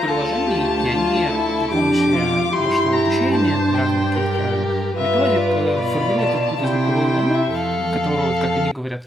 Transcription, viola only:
0, 0, Header, 1, 2, 480
1, 0, Start_track
1, 0, Tempo, 784314
1, 50, Time_signature, 3, 2, 24, 8
1, 530, Tempo, 851064
1, 1010, Tempo, 814111
1, 3410, Tempo, 845070
1, 3890, Tempo, 913242
1, 4984, End_track
2, 0, Start_track
2, 0, Title_t, "Viola"
2, 0, Program_c, 0, 41
2, 51, Note_on_c, 0, 69, 50
2, 286, Note_on_c, 0, 67, 44
2, 295, Note_off_c, 0, 69, 0
2, 531, Note_on_c, 0, 65, 45
2, 539, Note_off_c, 0, 67, 0
2, 763, Note_on_c, 0, 69, 50
2, 772, Note_off_c, 0, 65, 0
2, 1006, Note_on_c, 0, 67, 45
2, 1015, Note_off_c, 0, 69, 0
2, 1253, Note_on_c, 0, 65, 45
2, 1262, Note_off_c, 0, 67, 0
2, 1486, Note_off_c, 0, 65, 0
2, 1490, Note_on_c, 0, 67, 47
2, 1971, Note_on_c, 0, 72, 56
2, 1980, Note_off_c, 0, 67, 0
2, 2449, Note_on_c, 0, 70, 42
2, 2457, Note_off_c, 0, 72, 0
2, 2923, Note_off_c, 0, 70, 0
2, 2926, Note_on_c, 0, 71, 47
2, 3410, Note_on_c, 0, 74, 49
2, 3418, Note_off_c, 0, 71, 0
2, 3890, Note_on_c, 0, 72, 42
2, 3898, Note_off_c, 0, 74, 0
2, 4370, Note_off_c, 0, 72, 0
2, 4373, Note_on_c, 0, 69, 43
2, 4984, Note_off_c, 0, 69, 0
2, 4984, End_track
0, 0, End_of_file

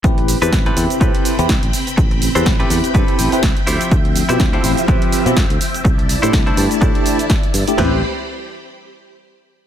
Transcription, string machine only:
0, 0, Header, 1, 2, 480
1, 0, Start_track
1, 0, Key_signature, 0, "minor"
1, 0, Tempo, 483871
1, 42, Time_signature, 4, 2, 24, 8
1, 9587, End_track
2, 0, Start_track
2, 0, Title_t, "String machine"
2, 0, Program_c, 0, 50
2, 42, Note_on_c, 0, 60, 84
2, 44, Note_on_c, 0, 79, 92
2, 44, Note_on_c, 0, 83, 78
2, 3606, Note_off_c, 0, 60, 0
2, 3607, Note_off_c, 0, 83, 0
2, 3643, Note_on_c, 0, 53, 85
2, 3644, Note_on_c, 0, 60, 79
2, 3646, Note_on_c, 0, 76, 77
2, 5763, Note_off_c, 0, 79, 0
2, 5781, Note_off_c, 0, 53, 0
2, 5781, Note_off_c, 0, 60, 0
2, 5782, Note_off_c, 0, 76, 0
2, 5801, Note_on_c, 0, 81, 93
2, 5802, Note_on_c, 0, 64, 85
2, 5802, Note_on_c, 0, 74, 75
2, 7702, Note_off_c, 0, 74, 0
2, 7702, Note_off_c, 0, 81, 0
2, 7703, Note_off_c, 0, 64, 0
2, 7721, Note_on_c, 0, 67, 71
2, 7722, Note_on_c, 0, 83, 80
2, 7723, Note_on_c, 0, 72, 67
2, 7944, Note_off_c, 0, 67, 0
2, 7945, Note_off_c, 0, 72, 0
2, 7945, Note_off_c, 0, 83, 0
2, 9587, End_track
0, 0, End_of_file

